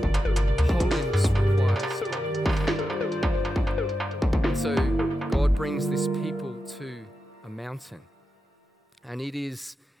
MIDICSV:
0, 0, Header, 1, 6, 480
1, 0, Start_track
1, 0, Tempo, 441176
1, 33, Time_signature, 4, 2, 24, 8
1, 10193, End_track
2, 0, Start_track
2, 0, Title_t, "Synth texture"
2, 0, Program_c, 0, 99
2, 0, Note_on_c, 0, 74, 83
2, 5803, Note_off_c, 0, 74, 0
2, 10193, End_track
3, 0, Start_track
3, 0, Title_t, "Analog synth pad"
3, 0, Program_c, 1, 89
3, 0, Note_on_c, 1, 65, 86
3, 0, Note_on_c, 1, 70, 76
3, 33, Note_on_c, 1, 48, 71
3, 338, Note_on_c, 1, 67, 93
3, 471, Note_on_c, 1, 68, 89
3, 728, Note_off_c, 1, 65, 0
3, 1953, Note_off_c, 1, 48, 0
3, 1954, Note_off_c, 1, 68, 0
3, 1954, Note_on_c, 1, 43, 91
3, 2162, Note_on_c, 1, 51, 84
3, 2571, Note_on_c, 1, 72, 95
3, 2580, Note_on_c, 1, 55, 83
3, 2721, Note_off_c, 1, 67, 0
3, 2721, Note_off_c, 1, 70, 0
3, 3873, Note_off_c, 1, 55, 0
3, 3874, Note_off_c, 1, 51, 0
3, 4174, Note_on_c, 1, 50, 77
3, 4308, Note_on_c, 1, 58, 85
3, 5781, Note_off_c, 1, 50, 0
3, 5793, Note_off_c, 1, 58, 0
3, 5793, Note_off_c, 1, 72, 0
3, 5794, Note_off_c, 1, 43, 0
3, 5794, Note_on_c, 1, 50, 83
3, 5865, Note_on_c, 1, 55, 84
3, 5937, Note_on_c, 1, 65, 83
3, 6008, Note_on_c, 1, 70, 82
3, 7669, Note_off_c, 1, 55, 0
3, 7669, Note_off_c, 1, 65, 0
3, 7669, Note_off_c, 1, 70, 0
3, 7670, Note_off_c, 1, 50, 0
3, 10193, End_track
4, 0, Start_track
4, 0, Title_t, "Sub bass"
4, 0, Program_c, 2, 38
4, 33, Note_on_c, 2, 31, 93
4, 198, Note_off_c, 2, 31, 0
4, 274, Note_on_c, 2, 31, 87
4, 573, Note_off_c, 2, 31, 0
4, 634, Note_on_c, 2, 38, 94
4, 716, Note_off_c, 2, 38, 0
4, 1232, Note_on_c, 2, 43, 100
4, 1893, Note_off_c, 2, 43, 0
4, 5793, Note_on_c, 2, 31, 94
4, 6016, Note_off_c, 2, 31, 0
4, 10193, End_track
5, 0, Start_track
5, 0, Title_t, "Struck metal"
5, 154, Note_on_c, 9, 60, 73
5, 263, Note_off_c, 9, 60, 0
5, 394, Note_on_c, 9, 60, 53
5, 503, Note_off_c, 9, 60, 0
5, 634, Note_on_c, 9, 60, 54
5, 743, Note_off_c, 9, 60, 0
5, 994, Note_on_c, 9, 60, 74
5, 1103, Note_off_c, 9, 60, 0
5, 1234, Note_on_c, 9, 60, 55
5, 1343, Note_off_c, 9, 60, 0
5, 1473, Note_on_c, 9, 60, 53
5, 1582, Note_off_c, 9, 60, 0
5, 1833, Note_on_c, 9, 60, 34
5, 1913, Note_off_c, 9, 60, 0
5, 1913, Note_on_c, 9, 60, 49
5, 1994, Note_off_c, 9, 60, 0
5, 1994, Note_on_c, 9, 60, 61
5, 2073, Note_off_c, 9, 60, 0
5, 2073, Note_on_c, 9, 60, 47
5, 2182, Note_off_c, 9, 60, 0
5, 2313, Note_on_c, 9, 60, 51
5, 2421, Note_off_c, 9, 60, 0
5, 2673, Note_on_c, 9, 60, 74
5, 2712, Note_off_c, 9, 60, 0
5, 2712, Note_on_c, 9, 60, 58
5, 2752, Note_off_c, 9, 60, 0
5, 2752, Note_on_c, 9, 60, 46
5, 2792, Note_off_c, 9, 60, 0
5, 2792, Note_on_c, 9, 60, 39
5, 2832, Note_off_c, 9, 60, 0
5, 2832, Note_on_c, 9, 60, 31
5, 2872, Note_off_c, 9, 60, 0
5, 2872, Note_on_c, 9, 60, 25
5, 2913, Note_off_c, 9, 60, 0
5, 2913, Note_on_c, 9, 60, 49
5, 3022, Note_off_c, 9, 60, 0
5, 3153, Note_on_c, 9, 60, 50
5, 3262, Note_off_c, 9, 60, 0
5, 3512, Note_on_c, 9, 60, 73
5, 3621, Note_off_c, 9, 60, 0
5, 3752, Note_on_c, 9, 60, 49
5, 3861, Note_off_c, 9, 60, 0
5, 3992, Note_on_c, 9, 60, 44
5, 4101, Note_off_c, 9, 60, 0
5, 4353, Note_on_c, 9, 60, 76
5, 4462, Note_off_c, 9, 60, 0
5, 4833, Note_on_c, 9, 60, 49
5, 4942, Note_off_c, 9, 60, 0
5, 5192, Note_on_c, 9, 60, 77
5, 5301, Note_off_c, 9, 60, 0
5, 5432, Note_on_c, 9, 60, 47
5, 5541, Note_off_c, 9, 60, 0
5, 5672, Note_on_c, 9, 60, 48
5, 5780, Note_off_c, 9, 60, 0
5, 10193, End_track
6, 0, Start_track
6, 0, Title_t, "Drums"
6, 33, Note_on_c, 9, 36, 83
6, 142, Note_off_c, 9, 36, 0
6, 154, Note_on_c, 9, 42, 50
6, 263, Note_off_c, 9, 42, 0
6, 274, Note_on_c, 9, 48, 89
6, 383, Note_off_c, 9, 48, 0
6, 394, Note_on_c, 9, 42, 72
6, 503, Note_off_c, 9, 42, 0
6, 634, Note_on_c, 9, 42, 54
6, 743, Note_off_c, 9, 42, 0
6, 753, Note_on_c, 9, 36, 109
6, 862, Note_off_c, 9, 36, 0
6, 873, Note_on_c, 9, 36, 102
6, 874, Note_on_c, 9, 42, 65
6, 982, Note_off_c, 9, 36, 0
6, 983, Note_off_c, 9, 42, 0
6, 994, Note_on_c, 9, 38, 119
6, 1103, Note_off_c, 9, 38, 0
6, 1114, Note_on_c, 9, 42, 37
6, 1223, Note_off_c, 9, 42, 0
6, 1353, Note_on_c, 9, 36, 121
6, 1353, Note_on_c, 9, 42, 68
6, 1462, Note_off_c, 9, 36, 0
6, 1462, Note_off_c, 9, 42, 0
6, 1714, Note_on_c, 9, 82, 76
6, 1823, Note_off_c, 9, 82, 0
6, 1953, Note_on_c, 9, 42, 70
6, 2062, Note_off_c, 9, 42, 0
6, 2073, Note_on_c, 9, 42, 21
6, 2153, Note_off_c, 9, 42, 0
6, 2153, Note_on_c, 9, 42, 29
6, 2193, Note_on_c, 9, 48, 85
6, 2233, Note_off_c, 9, 42, 0
6, 2233, Note_on_c, 9, 42, 42
6, 2302, Note_off_c, 9, 48, 0
6, 2313, Note_off_c, 9, 42, 0
6, 2313, Note_on_c, 9, 42, 67
6, 2421, Note_off_c, 9, 42, 0
6, 2552, Note_on_c, 9, 42, 54
6, 2661, Note_off_c, 9, 42, 0
6, 2673, Note_on_c, 9, 36, 110
6, 2782, Note_off_c, 9, 36, 0
6, 2792, Note_on_c, 9, 42, 64
6, 2901, Note_off_c, 9, 42, 0
6, 2913, Note_on_c, 9, 38, 117
6, 3022, Note_off_c, 9, 38, 0
6, 3033, Note_on_c, 9, 42, 40
6, 3033, Note_on_c, 9, 48, 83
6, 3033, Note_on_c, 9, 82, 60
6, 3063, Note_off_c, 9, 48, 0
6, 3063, Note_on_c, 9, 48, 67
6, 3093, Note_off_c, 9, 48, 0
6, 3093, Note_on_c, 9, 48, 59
6, 3123, Note_off_c, 9, 48, 0
6, 3123, Note_on_c, 9, 48, 48
6, 3141, Note_off_c, 9, 42, 0
6, 3141, Note_off_c, 9, 82, 0
6, 3153, Note_off_c, 9, 48, 0
6, 3153, Note_on_c, 9, 48, 38
6, 3184, Note_off_c, 9, 48, 0
6, 3184, Note_on_c, 9, 48, 30
6, 3213, Note_off_c, 9, 48, 0
6, 3213, Note_on_c, 9, 48, 25
6, 3244, Note_off_c, 9, 48, 0
6, 3244, Note_on_c, 9, 48, 21
6, 3273, Note_off_c, 9, 48, 0
6, 3273, Note_on_c, 9, 48, 87
6, 3382, Note_off_c, 9, 48, 0
6, 3393, Note_on_c, 9, 42, 63
6, 3501, Note_off_c, 9, 42, 0
6, 3512, Note_on_c, 9, 36, 107
6, 3621, Note_off_c, 9, 36, 0
6, 3752, Note_on_c, 9, 42, 63
6, 3861, Note_off_c, 9, 42, 0
6, 3872, Note_on_c, 9, 36, 89
6, 3981, Note_off_c, 9, 36, 0
6, 3992, Note_on_c, 9, 42, 46
6, 4101, Note_off_c, 9, 42, 0
6, 4113, Note_on_c, 9, 48, 89
6, 4221, Note_off_c, 9, 48, 0
6, 4233, Note_on_c, 9, 42, 69
6, 4342, Note_off_c, 9, 42, 0
6, 4473, Note_on_c, 9, 42, 50
6, 4582, Note_off_c, 9, 42, 0
6, 4592, Note_on_c, 9, 36, 112
6, 4701, Note_off_c, 9, 36, 0
6, 4712, Note_on_c, 9, 36, 105
6, 4821, Note_off_c, 9, 36, 0
6, 4833, Note_on_c, 9, 38, 117
6, 4942, Note_off_c, 9, 38, 0
6, 4952, Note_on_c, 9, 42, 37
6, 5061, Note_off_c, 9, 42, 0
6, 5192, Note_on_c, 9, 36, 123
6, 5192, Note_on_c, 9, 42, 63
6, 5301, Note_off_c, 9, 36, 0
6, 5301, Note_off_c, 9, 42, 0
6, 5432, Note_on_c, 9, 48, 78
6, 5541, Note_off_c, 9, 48, 0
6, 5552, Note_on_c, 9, 82, 86
6, 5660, Note_off_c, 9, 82, 0
6, 5672, Note_on_c, 9, 42, 63
6, 5780, Note_off_c, 9, 42, 0
6, 5793, Note_on_c, 9, 36, 114
6, 5902, Note_off_c, 9, 36, 0
6, 10193, End_track
0, 0, End_of_file